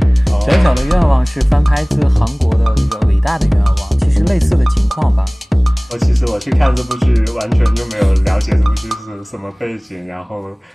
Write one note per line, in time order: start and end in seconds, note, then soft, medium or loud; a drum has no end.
0.02 kick loud
0.16 closed hi-hat soft
0.27 kick medium
0.27 open hi-hat loud
0.41 closed hi-hat medium
0.52 kick loud
0.52 clap loud
0.66 high woodblock medium
0.77 0.88 D#1 soft
0.77 open hi-hat loud
0.91 1.00 D#1 loud
0.91 closed hi-hat medium
0.91 high woodblock medium
1.02 1.13 G#1 medium
1.02 kick loud
1.27 open hi-hat loud
1.41 1.74 G#1 medium
1.41 closed hi-hat medium
1.52 kick loud
1.66 closed hi-hat soft
1.66 high woodblock medium
1.76 1.88 C#2 soft
1.76 open hi-hat loud
1.90 2.00 C#2 loud
1.90 closed hi-hat medium
2.02 kick loud
2.16 2.25 G#2 medium
2.16 closed hi-hat soft
2.27 open hi-hat loud
2.41 2.50 D#2 medium
2.41 closed hi-hat medium
2.52 kick loud
2.66 high woodblock medium
2.76 2.88 C#2 medium
2.76 open hi-hat loud
2.92 closed hi-hat medium
2.92 high woodblock medium
3.02 3.13 G#1 loud
3.02 kick loud
3.27 open hi-hat loud
3.41 3.74 G#1 medium
3.41 closed hi-hat medium
3.52 kick loud
3.66 closed hi-hat soft
3.66 high woodblock medium
3.77 3.88 C#2 soft
3.77 open hi-hat loud
3.91 4.00 C#2 loud
3.91 closed hi-hat medium
4.02 kick loud
4.16 4.25 G#2 medium
4.16 closed hi-hat soft
4.27 kick medium
4.27 open hi-hat medium
4.41 4.50 D#2 medium
4.41 closed hi-hat medium
4.52 kick loud
4.66 high woodblock medium
4.77 4.88 A#1 medium
4.77 open hi-hat medium
4.91 closed hi-hat medium
4.91 high woodblock medium
5.02 kick loud
5.27 open hi-hat loud
5.41 closed hi-hat medium
5.52 kick loud
5.66 closed hi-hat medium
5.66 high woodblock medium
5.77 open hi-hat medium
5.91 closed hi-hat medium
6.02 kick loud
6.16 closed hi-hat medium
6.27 open hi-hat medium
6.41 closed hi-hat medium
6.52 kick loud
6.66 high woodblock medium
6.77 open hi-hat loud
6.91 closed hi-hat medium
6.91 high woodblock medium
7.02 kick loud
7.16 closed hi-hat soft
7.27 open hi-hat loud
7.41 closed hi-hat medium
7.52 kick loud
7.66 closed hi-hat medium
7.66 high woodblock medium
7.76 open hi-hat medium
7.91 closed hi-hat medium
8.02 kick loud
8.16 closed hi-hat medium
8.27 kick medium
8.27 open hi-hat medium
8.41 closed hi-hat medium
8.52 kick loud
8.66 high woodblock medium
8.77 open hi-hat loud
8.91 closed hi-hat medium
8.91 high woodblock medium